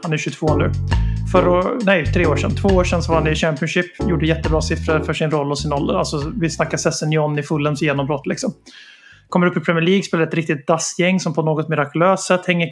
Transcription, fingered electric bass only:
X:1
M:4/4
L:1/16
Q:"Swing 16ths" 1/4=68
K:F#phr
V:1 name="Fingered electric bass" clef=bass
z2 F,,,2 A,,,3 z2 G,,, F,,,2 E,,,2 C,, z | z2 D,,2 E,,3 z2 D,, C,,2 B,,,2 E,,, z | z2 F,,,2 A,,,3 z2 G,,, F,,,2 E,,,2 E,,, z |]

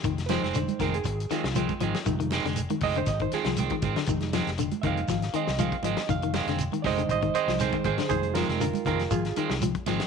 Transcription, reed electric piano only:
X:1
M:4/4
L:1/16
Q:"Swing 16ths" 1/4=119
K:Fdor
V:1 name="Reed electric piano"
z2 [=Bc]4 _B A3 F6- | F2 z4 e c e c [FA]6- | [FA]2 z4 [=ef]4 _e2 f2 e2 | f4 z2 [cde]2 [ce]2 [ce]2 [Ac]2 [Ac]2 |
[Ac]2 [FB]2 [FB]2 [FB]2 [FA]4 z4 |]
V:2 name="Reed electric piano" clef=bass
z2 [G,A,E]6 z8 | [G,A,E]2 z12 z2 | [G,A,E]2 z4 [G,A,E]2 z8 | z6 [G,A,E]6 [G,A,E]2 z2 |
[G,A,E]6 z4 [G,A,E]2 z4 |]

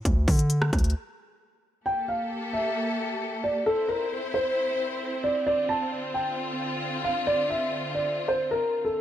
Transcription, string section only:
X:1
M:4/4
L:1/8
Q:1/4=133
K:Dm
V:1 name="String section"
z8 | [B,GA]8 | [CEc]8 | [D,F]8- |
[D,F]8 |]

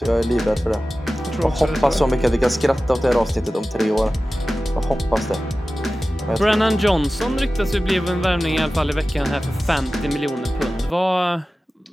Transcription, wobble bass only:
X:1
M:4/4
L:1/8
Q:1/4=176
K:Ephr
V:1 name="Wobble bass" clef=bass
z3 E,, z4 | z3 E,,,2 E,,, z2 | z3 E,, z3 E,,, | z3 E,,,2 E,,, z2 |
z3 E,, z4 | z3 E,,,2 E,,, z2 | z3 E,, G,,,2 z2 | z6 z E,,, |]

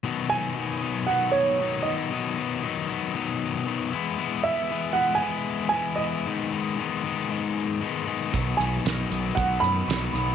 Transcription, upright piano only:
X:1
M:4/4
L:1/8
Q:1/4=116
K:B
V:1 name="Upright piano"
z g3 f c2 d- | d4- d z3 | z e2 f g2 g d- | d z6 z |
z g3 f b3 |]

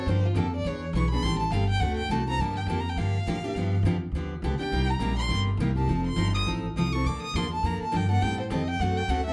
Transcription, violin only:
X:1
M:4/4
L:1/8
Q:"Swing" 1/4=206
K:Gm
V:1 name="Violin"
c F A d ^c2 ^c' =b | c' a f g ^f g a b | a g (3a b g f4- | f2 z4 z g- |
g b2 c' z3 a- | a c'2 e' z2 e' ^c' | d' e' c' a b a g ^f | g c e g ^f g f =e |]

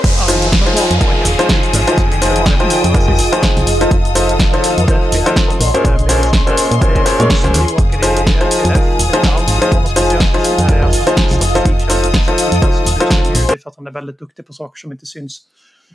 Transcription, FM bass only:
X:1
M:4/4
L:1/16
Q:"Swing 16ths" 1/4=124
K:Fm
V:1 name="FM bass" clef=bass
F,,,4- F,,, z2 F,, z2 E,,, z3 A,,, z | F,,,4- F,,, z2 F,,3 F,,, z2 C,, F,,,2 | F,,,4- F,,, z2 F,, z2 E,,, z3 B,,, z | B,,,4- B,,, z2 B,, z3 B,, z D,, E,, z |
F,,,4- F,,, z2 F,, z2 E,,, z3 A,,, z | F,,,4- F,,, z2 F,,3 F,,, z2 C,, F,,,2 | F,,,4- F,,, z2 F,, z2 E,,, z3 B,,, z |]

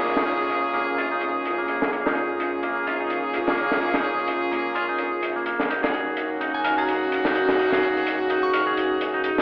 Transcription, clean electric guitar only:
X:1
M:4/4
L:1/16
Q:"Swing 16ths" 1/4=127
K:Bbm
V:1 name="Clean electric guitar"
B, E4 z B,2 F E4 B, B,2 | B, E4 z B,2 F E4 B, B,2 | B, E4 z B,2 F E4 B, B,2 | E A4 z E2 B A4 E E2 |
E A4 z E2 B A4 E E2 |]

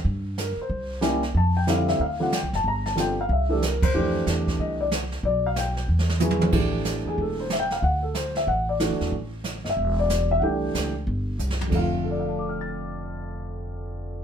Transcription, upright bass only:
X:1
M:4/4
L:1/8
Q:"Swing" 1/4=185
K:F
V:1 name="Upright bass" clef=bass
G,,3 z C,,4 | F,,4 D,,2- (3D,, C,, _G,,, | G,,,4 C,,3 E,, | F,,2 E,,2 C,,4 |
=B,,,4 E,,4 | A,,,3 E,, E,,,4 | D,,4 A,,,2- (3A,,, D,, E,, | A,,,3 G,,, E,,,4 |
C,,2 _D,,2 G,,,2 C,,2 | F,,,8- | F,,,8 |]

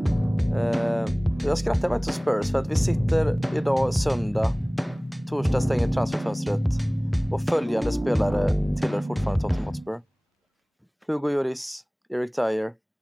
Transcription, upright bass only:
X:1
M:4/4
L:1/16
Q:"Swing 16ths" 1/4=89
K:Am
V:1 name="Upright bass" clef=bass
A,,,4 z2 G,,,6 z2 G,,, z | A,,,4 z2 A,,,6 z4 | _B,,,4 z2 A,,,6 z2 A,,, z | G,,,4 z2 G,,,2 z8 |]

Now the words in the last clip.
Eh, jag skrattar faktiskt åt Spurs för att vi sitter idag söndag. Torsdag stänger transferfönstret. Och följande spelare tillhör fortfarande Tottenham Hotspur. Hugo Lloris, Eric Dyer,